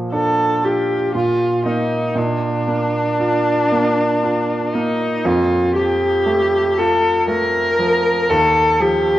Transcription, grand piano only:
Already playing: A#2 F3
0.12 D4
0.64 F4
1.15 A#2
1.65 A#3 D#4
2.15 A#2
2.68 A#3
3.20 F4
3.72 A#3
4.23 F4
4.75 A#3
5.25 F2
5.76 F3
6.26 A3
6.79 F4
7.28 A3
7.79 F3
8.30 D#2
8.80 F3

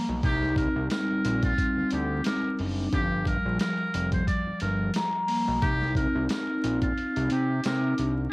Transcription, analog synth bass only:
0.09 B1
0.24 C2
0.76 C2
1.25 A#1
1.77 D2
1.92 D2
2.60 F#1
2.93 G1
3.46 A#1
3.95 F1
4.47 G1
4.62 G1
5.48 B1
5.63 C2
6.15 C2
6.64 A#1
7.16 C2
7.32 C3
7.65 C3
7.99 C2

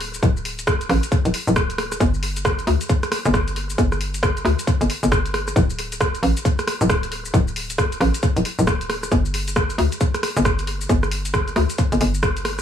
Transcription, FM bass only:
Already playing: D1
0.23 D1
0.89 A1
1.25 D1
1.47 D1
2.00 G1
2.67 D2
3.25 G1
3.78 G1
4.45 D2
4.81 G1
5.03 G1
5.56 D1
6.23 A1
6.81 D1
7.34 D1
8.01 A1
8.36 D1
8.59 D1
9.12 G1
9.78 D2
10.37 G1
10.89 G1
11.56 D2
11.92 G1
12.01 G1

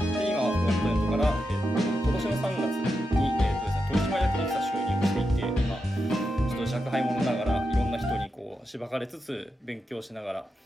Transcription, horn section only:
Already playing: A3 D#5 G#5
1.22 D#5 G5 A#5
3.40 B3 F5
5.56 D#5 G5

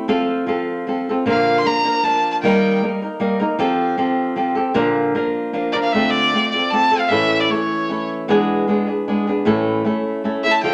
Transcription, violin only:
1.30 F5
1.58 C6
1.67 A#5
2.04 A5
2.32 A5
2.42 G5
5.72 D5
5.83 F5
5.93 E5
6.10 D5
6.51 D5
6.70 A5
6.99 F5
7.08 E5
7.40 D5
7.51 C#5
10.44 E5
10.52 A5
10.63 G5

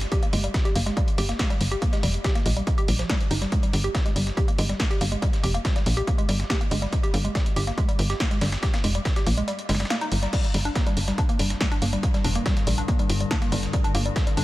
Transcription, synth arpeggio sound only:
0.12 G4
0.23 A#3
0.33 G#3
0.44 G3
0.65 G4
0.75 A#3
0.86 G#3
0.97 G3
1.18 G4
1.29 A#3
1.39 G#3
1.50 G3
1.71 G4
1.82 A#3
1.93 G#3
2.03 G3
2.24 G4
2.35 A#3
2.46 G#3
2.57 G3
2.78 G4
2.88 G3
2.99 F3
3.10 G3
3.31 D#4
3.42 G3
3.52 G#3
3.63 G3
3.84 G4
3.94 A#3
4.05 G#3
4.16 G3
4.37 G4
4.48 A#3
4.58 G#3
4.69 G3
4.91 G4
5.01 A#3
5.12 G#3
5.22 G3
5.43 G4
5.54 A#3
5.65 G#3
5.76 G3
5.97 G4
6.07 A#3
6.18 G#3
6.29 G3
6.50 G4
6.61 A#3
6.71 G#3
6.82 G3
7.03 G4
7.14 A#3
7.25 G#3
7.35 G3
7.56 G4
7.67 A#3
7.78 G#3
7.89 G3
8.10 G4
8.20 A#3
8.31 G#3
8.41 G3
8.63 G4
8.74 A#3
8.84 G#3
8.95 G3
9.16 G4
9.27 A#3
9.37 G#3
9.48 G3
9.69 G#3
9.80 G3
9.90 A#3
10.01 D#4
10.23 G3
10.33 G3
10.54 G3
10.65 D4
10.76 A#3
10.87 G3
11.08 G3
11.18 D4
11.29 A#3
11.39 G3
11.61 G3
11.72 D4
11.82 A#3
11.93 G3
12.14 G3
12.25 D4
12.35 A#3
12.46 G3
12.67 G3
12.78 D4
12.88 A#3
12.99 G3
13.21 G3
13.31 D4
13.42 A#3
13.52 G3
13.73 G3
13.84 D4
13.94 A#3
14.05 G3
14.27 G3
14.37 D4

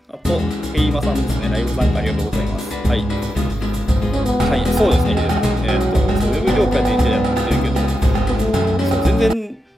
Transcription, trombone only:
4.12 C#4
4.25 B3
4.64 B3
5.15 G#3
5.41 G#3
5.67 F#3
6.19 G#3
6.45 B3
8.27 B3
8.39 A3
8.78 C#4
9.29 E4

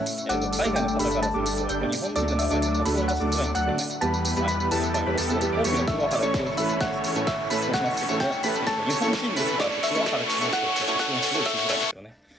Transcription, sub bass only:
0.29 G1
0.64 G1
0.99 G1
1.34 G1
1.69 G1
2.16 D2
2.50 D2
2.85 D2
3.20 D2
3.55 D2
4.02 E2
4.36 E2
4.71 E2
5.06 E2
5.18 E2
5.53 E2
5.64 E2
5.88 A1
6.22 A1
6.57 A1
6.81 A1
7.15 A2
7.50 A2
7.74 G1
8.09 G1
8.43 G1
8.67 G1
9.02 G2
9.36 G1
9.60 D2
9.95 D2
10.06 D2
10.41 D2
10.53 D2
10.88 D2
10.99 D2
11.34 D2
11.46 E2
11.69 E2

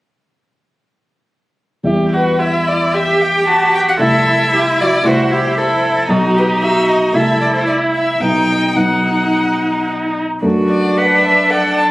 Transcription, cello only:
2.94 G4
4.01 A4
4.54 G4
4.81 F#4
5.07 E4
5.33 G4
5.58 A4
6.11 F#4
6.36 G4
6.63 F#4
7.16 A4
7.68 E4
8.22 D#4
10.44 F#4
10.97 B4
11.50 A4

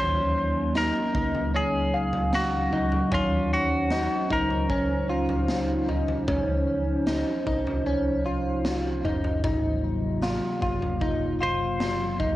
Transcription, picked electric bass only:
Already playing: D#2
1.15 C#2
2.72 C#2
3.12 D#2
4.31 C#2
6.28 C#2
7.47 C2
9.04 F#1
9.44 G#1
10.62 F#1

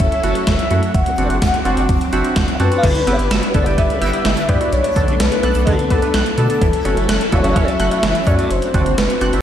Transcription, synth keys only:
0.24 A3 E4 F#4
0.71 A3 E4 F#4
1.18 C4 D4 F#4
1.65 C4 D4 F#4
2.13 C4 D4 F#4 E5
2.36 F#5
2.60 C4 D4 F#4 A5
3.07 B3 E4 G4
3.55 B3 E4 A4
3.66 B3 E4 G4
4.02 B3 E4 G4
4.14 B3 E4 G4
4.49 B3 E4 G4
4.61 B3 E4 F#4
4.96 B3 D4 A4
5.43 B3 D4 A4
5.55 B3 D4 A4
5.91 B3 D4 A4
6.02 B3 D4 B4
6.38 B3 D4 A4
6.50 B3 D4 A4
6.85 A3 E4 F#4
7.32 A3 E4 F#4
7.44 A3 E4 F#4
7.80 A3 E4 F#4
7.92 A3 E4 F#4
8.27 A3 E4 F#4
8.39 A3 E4 F#4
8.74 C4 D4 F#4
9.22 C4 D4 F#4
9.33 C4 D4 E4

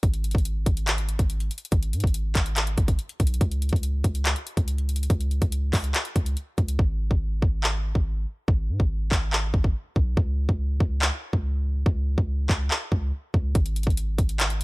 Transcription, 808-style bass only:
0.03 G#1
0.35 G#1
0.66 G#1
1.19 G#1
1.72 G#1
1.93 G#2
2.04 G#1
2.35 G#1
2.78 G#1
3.20 B1
3.41 C#2
3.73 C#2
4.04 C#2
4.57 C#2
5.10 C#2
5.42 C#2
5.73 C#2
6.16 C#2
6.58 C#2
6.79 G#1
7.11 G#1
7.42 G#1
7.95 G#1
8.48 G#1
8.69 G#2
8.80 G#1
9.11 G#1
9.54 G#1
9.96 B1
10.17 C#2
10.49 C#2
10.80 C#2
11.33 C#2
11.86 C#2
12.18 C#2
12.49 C#2
12.92 C#2
13.34 C#2
13.55 G#1
13.87 G#1
14.18 G#1

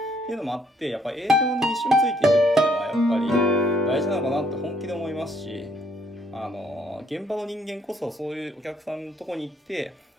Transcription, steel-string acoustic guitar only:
Already playing: G2 A4
2.25 G#2 A#4
2.93 A#3
3.27 G2 G3
3.32 B3 F4 A4

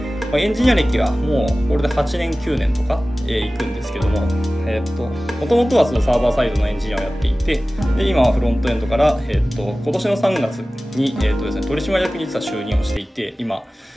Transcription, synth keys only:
Already playing: G#3 C4 D#4 G4 A#4
0.60 G#3 B3
0.65 D4 F4
0.69 A#4
3.98 F#3 C#4
4.03 G3 D#4 F4
4.07 A#4
7.78 G#3 C4
7.83 C#4 F4
7.88 A#4
11.16 G#3 C4
11.21 D#4 F4
11.25 A#4

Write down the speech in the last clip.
まあ、エンジニア歴はもうこれで8年9年とか、えー、行くんですけども、えっ、と、もともとはそのサーバーサイドのエンジニアをやっていて、で、今はフロントエンドから、えっ、と、今年の3月に、えっ、とですね、取締役に実は就任をしていて、今、